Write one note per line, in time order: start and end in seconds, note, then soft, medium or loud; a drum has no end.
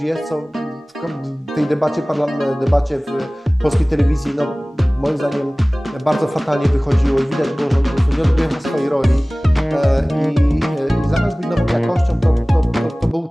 0.15 0.44 A#3 medium
0.15 0.44 D#4 medium
0.15 0.44 G#4 medium
0.15 0.44 D#5 loud
0.54 0.83 A#3 medium
0.54 0.84 D#4 medium
0.54 0.84 G4 medium
0.54 0.84 D#5 loud
0.54 snare medium
0.95 1.33 A#3 medium
0.95 1.33 D#4 medium
0.95 1.33 G4 medium
0.95 1.33 D#5 medium
1.07 snare medium
1.48 1.77 A#3 medium
1.48 1.77 D#4 medium
1.48 1.77 G4 medium
1.48 1.77 C5 medium
1.61 snare medium
1.87 2.16 A#3 medium
1.87 2.16 D#4 medium
1.87 2.16 G4 medium
1.87 2.16 D#5 medium
2.14 snare medium
2.27 2.39 A#3 medium
2.27 2.40 D#4 medium
2.27 2.40 G4 medium
2.27 2.40 D#5 medium
2.40 2.93 A#3 medium
2.40 2.93 F4 medium
2.40 2.93 G#4 medium
2.40 2.93 C#5 loud
2.67 kick loud
2.67 snare medium
3.07 3.45 A#3 medium
3.07 3.45 F4 medium
3.07 3.45 G#4 medium
3.07 3.45 C5 medium
3.20 snare medium
3.46 kick medium
3.60 3.89 A#3 medium
3.60 3.89 F4 medium
3.60 3.89 G#4 medium
3.60 3.89 A#4 medium
3.73 kick medium
3.73 snare medium
3.99 4.28 A#3 medium
3.99 4.29 F4 medium
3.99 4.29 G#4 medium
3.99 4.29 C#5 loud
3.99 kick loud
4.26 snare medium
4.40 4.69 A#3 medium
4.40 4.69 F4 medium
4.40 4.69 G#4 medium
4.40 4.69 A#4 medium
4.79 5.08 G#3 medium
4.79 5.08 F4 medium
4.79 5.08 G4 medium
4.79 5.08 C5 loud
4.79 kick loud
4.79 snare medium
4.79 closed hi-hat medium
5.06 snare medium
5.06 closed hi-hat medium
5.19 5.58 G#3 medium
5.19 5.58 F4 medium
5.19 5.58 G4 medium
5.19 5.58 C5 medium
5.32 snare medium
5.32 closed hi-hat medium
5.59 kick medium
5.59 snare loud
5.59 closed hi-hat medium
5.73 6.02 G#3 medium
5.73 6.02 F4 medium
5.73 6.02 G4 medium
5.73 6.02 C5 loud
5.85 snare medium
5.85 closed hi-hat medium
6.00 closed hi-hat medium
6.11 6.41 G#3 medium
6.11 6.41 F4 medium
6.11 6.41 G4 medium
6.11 6.41 C5 loud
6.11 snare loud
6.11 closed hi-hat medium
6.38 snare medium
6.38 closed hi-hat medium
6.52 6.81 G#3 medium
6.52 6.81 F4 medium
6.52 6.81 G4 medium
6.52 6.81 C5 medium
6.65 kick medium
6.65 snare medium
6.65 closed hi-hat medium
6.91 7.21 F3 medium
6.91 7.21 A#3 medium
6.91 7.21 F4 medium
6.91 7.21 G#4 medium
6.91 7.21 C#5 loud
6.91 kick loud
6.91 snare loud
6.91 closed hi-hat medium
7.06 snare loud
7.18 snare loud
7.18 closed hi-hat medium
7.32 7.70 F3 medium
7.32 7.70 A#3 medium
7.32 7.70 F4 medium
7.32 7.70 G#4 medium
7.32 7.70 C#5 medium
7.32 snare loud
7.32 closed hi-hat soft
7.44 snare loud
7.44 closed hi-hat medium
7.59 snare loud
7.71 kick medium
7.71 snare loud
7.71 closed hi-hat medium
7.85 8.14 F3 medium
7.85 8.14 A#3 medium
7.85 8.14 F4 medium
7.85 8.14 G#4 medium
7.85 8.14 C#5 loud
7.85 snare loud
7.98 kick loud
7.98 snare loud
7.98 closed hi-hat medium
8.12 snare loud
8.12 closed hi-hat medium
8.24 8.53 F3 medium
8.24 8.53 A#3 medium
8.24 8.53 F4 medium
8.24 8.54 G#4 medium
8.24 8.54 A#4 loud
8.24 kick loud
8.24 snare loud
8.24 closed hi-hat medium
8.38 snare loud
8.51 snare loud
8.51 closed hi-hat medium
8.65 8.94 F3 medium
8.65 8.94 A#3 medium
8.65 8.94 F4 medium
8.65 8.94 G#4 medium
8.65 8.94 C#5 loud
8.65 snare loud
8.78 open hi-hat medium
9.04 9.13 D#2 loud
9.04 9.24 A#3 medium
9.04 9.24 D#4 medium
9.04 9.24 G4 medium
9.04 9.15 C#5 loud
9.04 kick loud
9.04 closed hi-hat medium
9.04 crash loud
9.18 closed hi-hat medium
9.30 9.60 A#3 medium
9.30 9.60 D#4 medium
9.30 9.60 A#4 medium
9.30 closed hi-hat medium
9.44 9.53 D#2 loud
9.44 9.54 D#5 medium
9.44 kick loud
9.44 closed hi-hat medium
9.56 9.75 D#3 loud
9.56 snare loud
9.56 clap loud
9.56 closed hi-hat medium
9.71 10.00 A#3 medium
9.71 10.00 D#4 medium
9.71 10.00 G4 medium
9.71 closed hi-hat medium
9.83 10.04 D#5 medium
9.83 kick medium
9.83 closed hi-hat medium
9.98 10.06 D#2 loud
9.98 closed hi-hat soft
10.10 10.28 D#3 loud
10.10 10.30 A#3 medium
10.10 10.30 D#4 medium
10.10 10.30 G4 medium
10.10 closed hi-hat medium
10.24 closed hi-hat medium
10.37 10.56 A#3 medium
10.37 10.56 D#4 medium
10.37 10.57 F4 medium
10.37 10.75 C#5 medium
10.37 kick loud
10.37 closed hi-hat medium
10.51 10.59 D#2 loud
10.51 closed hi-hat medium
10.62 10.73 D#3 loud
10.62 10.88 A#3 medium
10.62 10.90 D#4 medium
10.62 10.90 G4 medium
10.62 snare loud
10.62 clap loud
10.62 closed hi-hat medium
10.77 closed hi-hat medium
10.90 10.99 A#1 loud
10.90 11.33 A#3 loud
10.90 11.33 C#4 medium
10.90 11.33 F4 medium
10.90 11.33 G#4 medium
10.90 11.33 C#5 loud
10.90 closed hi-hat medium
11.04 11.12 G#1 medium
11.04 closed hi-hat medium
11.16 11.26 A#1 loud
11.16 11.27 F5 loud
11.16 closed hi-hat medium
11.30 closed hi-hat medium
11.43 11.72 A#3 medium
11.43 11.72 C#4 medium
11.43 11.72 F4 medium
11.43 11.72 G#4 medium
11.43 11.72 D#5 medium
11.43 closed hi-hat medium
11.57 11.65 A#1 medium
11.57 11.66 C#5 medium
11.57 closed hi-hat soft
11.69 11.87 A#2 loud
11.69 snare loud
11.69 clap loud
11.69 closed hi-hat medium
11.83 12.12 A#3 medium
11.83 12.12 C#4 medium
11.83 12.12 F4 medium
11.83 12.12 G#4 medium
11.83 12.12 C#5 medium
11.83 closed hi-hat medium
11.96 12.16 F5 medium
11.96 kick medium
11.96 closed hi-hat medium
12.10 12.19 A#1 medium
12.10 closed hi-hat soft
12.22 12.41 A#2 loud
12.22 12.42 A#3 medium
12.22 12.42 C#4 medium
12.22 12.42 F4 medium
12.22 12.42 G#4 medium
12.22 12.42 C#5 medium
12.22 kick medium
12.22 closed hi-hat medium
12.37 closed hi-hat medium
12.49 12.69 A#3 medium
12.49 12.69 C#4 medium
12.49 12.69 F4 medium
12.49 12.69 G#4 medium
12.49 12.69 C#5 medium
12.49 12.87 G#5 medium
12.49 kick loud
12.49 closed hi-hat medium
12.63 12.72 A#1 loud
12.63 closed hi-hat medium
12.75 12.85 A#2 loud
12.75 13.11 A#3 medium
12.75 13.11 C#4 medium
12.75 13.11 F4 medium
12.75 13.11 G#4 medium
12.75 13.11 C#5 medium
12.75 snare loud
12.75 clap loud
12.75 closed hi-hat medium
12.90 closed hi-hat medium
13.02 13.11 A#1 medium
13.02 closed hi-hat medium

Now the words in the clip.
jest, co w tej debacie, debacie w polskiej telewizji, no moim zdaniem bardzo fatalnie wychodziło i widać było, że on po prostu nie odgrywa swojej roli. E, I, i zamiast być nową jakością, to, to, to, to był